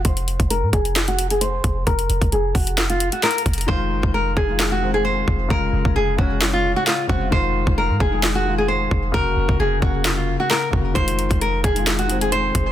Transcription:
0.05 F1 C5, kick, closed hi-hat
0.17 closed hi-hat
0.28 closed hi-hat
0.40 F1, kick, closed hi-hat
0.50 A#4, closed hi-hat
0.62 G#2
0.73 F1 G#4, kick, closed hi-hat
0.85 closed hi-hat
0.96 snare, clap, closed hi-hat
1.08 F#4, closed hi-hat
1.19 closed hi-hat
1.30 G#4, closed hi-hat
1.41 C5, closed hi-hat
1.64 F1, kick, closed hi-hat
1.87 F1 A#4, kick, closed hi-hat
1.99 closed hi-hat
2.09 F1, closed hi-hat
2.21 F1, kick, closed hi-hat
2.32 F1 G#4, closed hi-hat
2.55 F1 F#4, kick, open hi-hat
2.67 closed hi-hat
2.78 snare, clap, closed hi-hat
2.90 F4, closed hi-hat
3.00 closed hi-hat
3.12 F#4, closed hi-hat
3.23 A#4, snare, clap, closed hi-hat
3.31 closed hi-hat
3.38 closed hi-hat
3.46 F1, kick, closed hi-hat
3.53 closed hi-hat
3.58 closed hi-hat
3.61 closed hi-hat
3.66 F1 D#3 G#3 F4 C5, kick
3.91 F#1
4.03 F1, kick
4.14 A#4
4.37 F1 G#4, kick
4.47 D#3 G#3 F4
4.59 snare, clap
4.72 F#4
4.80 D#3 G#3 C4
4.94 G#4
5.05 C5
5.28 F1, kick
5.48 F1 C#3 G#3 F4 A#4, kick
5.73 F1
5.85 F1, kick
5.96 F1 G#4
6.17 F1 C#3 G#3 C#4 F#4, kick
6.41 F#1, snare, clap
6.53 F4
6.59 F1
6.76 F#4
6.87 F4, snare, clap
7.07 F1 C#3 G#3 C4 F#4, kick
7.30 F1 D#3 G#3 F4 C5, kick
7.67 F1, kick
7.78 A#4
7.90 G#2
8.00 F1 G#4, kick
8.11 D#3 G#3 G#4
8.23 snare, clap
8.35 F#4
8.44 D#3 G#3 F4
8.58 G#4
8.68 C5
8.91 F1, kick
9.12 F1 C#3 A#3 F#4 A#4, kick
9.37 F1
9.49 F1, kick
9.59 F1 G#4
9.80 F1 C#3 A#3 F#4, kick
10.05 snare, clap
10.17 F4
10.40 F#4
10.50 A#4, snare, clap
10.71 F1 C#3 A#3 F#4, kick
10.94 F1 D#3 G#3 F4 C5, kick, closed hi-hat
11.08 closed hi-hat
11.19 F#1, closed hi-hat
11.31 F1, kick, closed hi-hat
11.41 A#4, closed hi-hat
11.64 F1 G#4, kick, closed hi-hat
11.74 D#3 G#3 F4, closed hi-hat
11.87 snare, clap, closed hi-hat
11.99 F#4, closed hi-hat
12.07 D#3 G#3 C4, closed hi-hat
12.21 G#4, closed hi-hat
12.32 C5, closed hi-hat
12.55 F1, kick, closed hi-hat

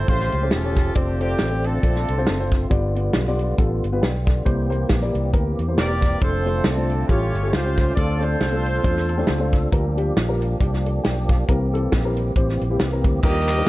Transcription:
Already playing: A3
0.08 A1 A2 C#3 F3 C#4 F4 G4 A4 C5 F5, kick, closed hi-hat
0.20 snare
0.32 C#2, closed hi-hat
0.42 C#4 G4 A4 C5
0.51 E1 C4 C#4 A4, snare, closed hi-hat
0.64 C#4 G4 A4 C#5
0.76 kick, snare, closed hi-hat
0.95 F1 D3 C4 D4 F4 G4 A4 D5, kick, closed hi-hat
1.20 C4 D4 F4 G4 A4 C5, closed hi-hat
1.39 A1, snare, closed hi-hat
1.50 C4 F4 A4 D5
1.64 C4 D4 A4, closed hi-hat
1.83 A#1 C4 F4 A4 D5, kick, closed hi-hat
1.95 snare
2.09 C2, closed hi-hat
2.18 C4 F4 A4 C5
2.27 F#1, snare, closed hi-hat
2.40 C4 F4 A4 C5
2.52 kick, snare, closed hi-hat
2.70 G1 G2 G3 B3 F4 G4 D5, kick, closed hi-hat
2.95 B3 F4 G4 D5, closed hi-hat
3.13 B1, snare, closed hi-hat
3.28 B3 F4 G4 D5
3.39 closed hi-hat
3.58 A1 B3 F4 G4 A4, kick, closed hi-hat
3.83 G1, closed hi-hat
3.92 B3 F4 G4 B4
4.02 B1 D5 G5, snare, closed hi-hat
4.26 A4 D5, kick, snare, closed hi-hat
4.45 C2 C3 E3 A#3 C4 E4 G4 C5, kick, closed hi-hat
4.70 A#3 E4 G4 C5, closed hi-hat
4.89 A#1, kick, snare, closed hi-hat
5.01 A#3 E4 G4 D5
5.14 C2, closed hi-hat
5.33 D2 A#3 E4 G4 A#4, kick, closed hi-hat
5.59 E2, closed hi-hat
5.68 A#3 E4 G4 C5
5.77 E1 G4 A#4 D5, snare, closed hi-hat
5.89 A#3 E4 G4 D5
6.02 kick, snare, closed hi-hat
6.21 F1 D3 A3 C4 D4 F4 A4 C5, kick, closed hi-hat
6.46 A3 D4 F4 C5, closed hi-hat
6.64 C2 C4 D4 A4, snare, closed hi-hat
6.77 A3 D4 F4 C5
6.90 closed hi-hat
7.08 A1 A2 G3 C#4 F4 G4 A4 C#5, kick, closed hi-hat
7.33 G1, closed hi-hat
7.43 G3 C#4 F4 A4
7.53 C#2 F4 G4 C5, snare, closed hi-hat
7.65 G3 C#4 F4 C5
7.78 kick, snare, closed hi-hat
7.94 D2 D3 A3 C4 D4 F4 A4 C5 D5, kick, closed hi-hat
8.20 A3 D4 F4 A4 C5 D5, closed hi-hat
8.41 C2, snare, closed hi-hat
8.52 A3 D4 F4 A4
8.66 closed hi-hat
8.83 E2 A3 D4 F4 C5, kick, closed hi-hat
8.96 snare
9.09 A5, closed hi-hat
9.18 A3 D4 F4 C5 G5
9.27 C#2, snare, closed hi-hat
9.39 A3 D4 F4 C5
9.53 kick, snare, closed hi-hat
9.72 D2 D3 F3 G3 A#3 D4 F4 G4 A#4, kick, closed hi-hat
9.97 G3 D4 F4 G4, closed hi-hat
10.17 A#1, snare, closed hi-hat
10.28 G3 D4 F4 A#4
10.42 closed hi-hat
10.60 C2 G3 D4 F4 G4, kick, closed hi-hat
10.74 snare
10.84 A4 D5, closed hi-hat
11.03 B1 D5 G5, snare, closed hi-hat
11.29 C5 F5, kick, snare, closed hi-hat
11.48 C2 C3 E3 G3 C4 E4 A#4, kick, closed hi-hat
11.73 G3 C4 E4 A4, closed hi-hat
11.92 A#1, kick, snare, closed hi-hat
12.04 G3 C4 E4 A#4
12.17 closed hi-hat
12.36 A1 G3 C4 E4 C5, kick, closed hi-hat
12.49 snare
12.61 A#1, closed hi-hat
12.70 G3 C4 E4 G4
12.80 C2, snare, closed hi-hat
12.92 G3 C4 E4 A#4
13.04 D2, kick, closed hi-hat
13.23 D#2 D#3 F3 G3 A#3 D4 D#4 F4 G4 A#4 D#5, kick, crash
13.48 clap, ride
13.57 G3 D4 D#4 F4 A#4

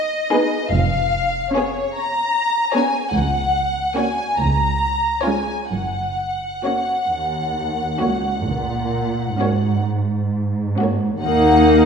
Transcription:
Already playing: D#5
0.33 B3 D#4 G#4 B4
0.69 F1 F2 F5
1.52 B3 C#4 G#4 C#5
1.96 A#5
2.74 B3 C#4 G#4 C#5 G#5
3.13 C#2 F#5
3.94 A#3 C#4 F#4 C#5 G#5
4.37 C#2 A#5
5.23 G#3 C#4 F4 C#5 G#5
5.68 F#1 F#2 F#5
6.63 A#3 C#4 F#4 C#5
7.08 D#2
7.99 C#2 A#3 C#4 F#4 C#5
8.46 C#2 A#2
9.39 G#2 A#3 C#4 F#4 C#5
10.80 A#3 C#4 F#4 C#5
11.21 D#2 A#3 D#4 F#5

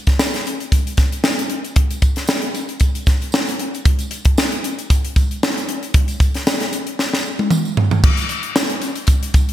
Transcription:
0.07 kick, snare, closed hi-hat
0.19 snare, tambourine
0.34 snare, closed hi-hat
0.46 closed hi-hat, tambourine
0.60 closed hi-hat, tambourine
0.72 kick, closed hi-hat, tambourine
0.87 closed hi-hat, tambourine
0.97 kick, snare, closed hi-hat, tambourine
1.12 closed hi-hat, tambourine
1.24 snare, tambourine
1.39 closed hi-hat, tambourine
1.50 closed hi-hat
1.64 closed hi-hat, tambourine
1.76 kick, closed hi-hat
1.90 closed hi-hat, tambourine
2.02 kick, closed hi-hat, tambourine
2.16 snare, closed hi-hat
2.27 snare, tambourine
2.42 closed hi-hat
2.55 closed hi-hat, tambourine
2.68 closed hi-hat, tambourine
2.80 kick, closed hi-hat, tambourine
2.95 closed hi-hat, tambourine
3.06 kick, snare, closed hi-hat, tambourine
3.21 closed hi-hat, tambourine
3.32 snare, tambourine
3.47 closed hi-hat, tambourine
3.59 closed hi-hat
3.74 closed hi-hat, tambourine
3.85 kick, closed hi-hat
3.99 closed hi-hat, tambourine
4.11 closed hi-hat, tambourine
4.25 kick, closed hi-hat
4.38 snare, tambourine
4.52 closed hi-hat
4.64 closed hi-hat, tambourine
4.79 closed hi-hat, tambourine
4.90 kick, closed hi-hat, tambourine
5.05 closed hi-hat
5.16 kick, closed hi-hat, tambourine
5.31 closed hi-hat, tambourine
5.43 snare, tambourine
5.57 closed hi-hat, tambourine
5.69 closed hi-hat
5.83 closed hi-hat, tambourine
5.94 kick, closed hi-hat
6.08 closed hi-hat, tambourine
6.20 kick, closed hi-hat, tambourine
6.34 snare, closed hi-hat
6.47 snare, tambourine
6.60 snare, closed hi-hat
6.73 closed hi-hat, tambourine
6.87 closed hi-hat
6.99 snare, tambourine
7.13 snare, tambourine
7.25 tambourine
7.39 high tom, tambourine
7.51 mid tom, tambourine
7.65 tambourine
7.77 floor tom
7.91 floor tom, tambourine
8.04 kick, crash
8.17 closed hi-hat, tambourine
8.29 closed hi-hat, tambourine
8.43 closed hi-hat
8.56 snare, tambourine
8.69 closed hi-hat
8.82 closed hi-hat, tambourine
8.96 closed hi-hat, tambourine
9.07 kick, closed hi-hat, tambourine
9.23 closed hi-hat, tambourine
9.34 kick, closed hi-hat, tambourine
9.49 closed hi-hat

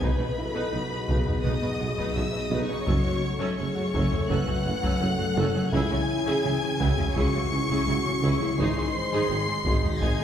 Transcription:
Already playing: D#5
0.00 B1 B2 F#3 B3 D#4 F#4 B4 B5, taiko
0.19 B2 D#4 B4
0.36 E4 A4
0.54 B2 B3 D#4 B4
0.73 B1 B2 D#4 G#4 B4
0.90 B2 B3 F#4 B4
1.08 B1 B2 B3 D#4 B4, taiko
1.26 B2 D#4 F#4 B4, taiko low
1.43 B1 B2 B3 D#4 B4 D#5 D#6, taiko
1.62 B2 D#4 B4
1.80 B1 B2 B3 F#4
1.98 B2 B3 D#4 B4, taiko
2.15 B1 B2 D#4 F#4 B4 E5 E6
2.33 B2 B3 F#4 B4
2.38 D#5 D#6
2.50 B1 B2 B3 D#4 B4 D#5
2.62 C#5 C#6
2.68 B2 D#4 B4
2.86 F#1 F#2 F#3 A3 C#4 F#4 A4 C#5, taiko
3.04 F#2 C#4 F#4 A4
3.23 A4
3.39 F#2 F#3 C#4 A4
3.57 F#1 F#2 A3 C#4 G#4 A4 C#5 C#6
3.75 F#2 A3 F#4
3.93 F#1 F#2 F#3 C#4 A4, taiko
4.11 F#2 C#4 A4, taiko low
4.29 F#1 F#2 F#3 C#4 A4 B4 F#5 F#6, taiko
4.47 F#2 C#4 F#4 A4
4.65 F#1 F#2 A3 C#4 F#4
4.83 F#2 F#3 C#4 A4, taiko
5.00 F#1 F#2 C#4 A4
5.19 F#2 A3 F#4
5.36 F#1 F#2 F#3 C#4 A4
5.55 F#2 A3 C#4 A4
5.72 C#2 C#3 E3 E4 G#4 E5 G#5 G#6, taiko
5.91 C#3 C#4 E4 G#4
6.26 C#3 E4 G#4
6.44 C#2 C#3 E3 E4 G#4
6.62 C#3 C#4 E4
6.79 C#2 C#3 E4 F#4 G#4 F#5, taiko
6.98 C#3 G#3 E4 G#4, taiko low
7.15 C#2 C#3 E4 F#4 G#4 C#6 C#7, taiko
7.34 C#3 C#4 E4 G#4
7.49 C#2 C#3 G#3 C#4 E4
7.69 C#3 E4 G#4, taiko
7.86 C#2 C#3 G#3 E4 F#4 G#4
8.04 C#3 C#4 E4
8.21 C#2 C#3 E4 G#4
8.40 C#3 E3 E4 G#4
8.58 G#1 G#2 D#3 G#3 D#4 G#4 D#5 C6 C7, taiko
8.76 G#2 D#4 G#4
8.93 C5
9.12 G#2 G#3 D#4 G#4
9.30 G#1 G#2 C4 D#4 G#4
9.48 G#2 C4 D#4 G#4
9.65 G#1 G#2 G#3 D#4 F#4 G#4, taiko
9.84 G#2 D#4 G#4, taiko low
10.00 G#1 G#2 G#3 D#4 G#4 G#5 G#6, taiko
10.19 D#4 G#4

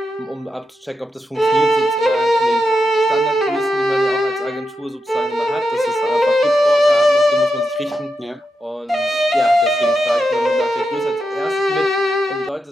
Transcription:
Already playing: G4
1.37 A4
2.00 A#4
2.06 C5
2.14 A#4
2.52 A4
3.41 G4
3.48 F4
3.55 G4
5.08 A4
5.33 A#4
5.47 A4
5.62 A#4
5.75 C5
5.84 A#4
5.94 A4
6.06 A#4
6.22 C5
6.43 D5
8.89 F5
8.94 D#5
9.32 F5
9.66 D#5
9.83 D5
9.96 D#5
10.08 D5
10.22 C5
10.32 A#4
10.45 C5
10.60 A#4
10.79 A4
10.83 A#4
10.93 A4
11.20 G4

